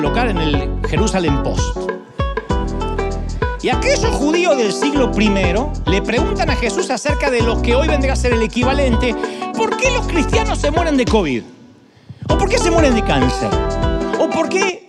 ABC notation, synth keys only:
X:1
M:4/4
L:1/16
Q:"Swing 16ths" 1/4=98
K:Edor
V:1 name="Synth keys"
[F,A,CF]3 [F,A,CF] z2 [F,A,CF] z [F,A,CF] z2 [F,A,CF] z4 | [G,B,EG]3 [G,B,EG] z4 [G,B,EG]3 [G,B,EG]3 [G,B,EG]2 | [G,B,EG]3 [G,B,EG] z2 [G,B,EG] z [G,B,EG] z2 [G,B,EG] z4 | [A,B,DF]3 [A,B,DF] z4 [A,B,DF]3 [A,B,DF]3 [A,B,DF]2 |
[F,A,CF]3 [F,A,CF] z2 [F,A,CF] z8 z | [G,B,EG]3 [G,B,EG] z4 [G,B,EG]3 [G,B,EG]3 [G,B,EG]2 |]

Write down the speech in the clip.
local, en el Jerusalem Post. Y aquellos judíos del siglo I le preguntan a Jesús acerca de lo que hoy vendría a ser el equivalente, ¿por qué los cristianos se mueren de COVID? ¿O por qué se mueren de cáncer? ¿O por qué